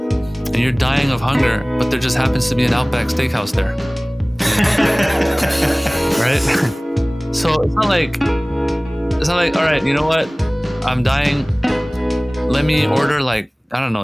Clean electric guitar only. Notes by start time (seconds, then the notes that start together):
Already playing: B3 D#4 G#4 A#4
1.35 B3 D#4
1.40 G#4 B4
4.79 C#4 E4
4.84 G#4 A#4
5.88 C#4 E4
5.93 G#4 A#4
8.21 C#4 E4
8.26 G#4 A#4
11.64 B3 D#4
11.69 G#4 B4
12.74 B3 D#4
12.78 G#4 A#4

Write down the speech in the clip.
and you're dying of hunger, but there just happens to be an Outback Steakhouse there, right? so it's not like it's not like all right, you know what? I'm dying. Let me order like I don't know.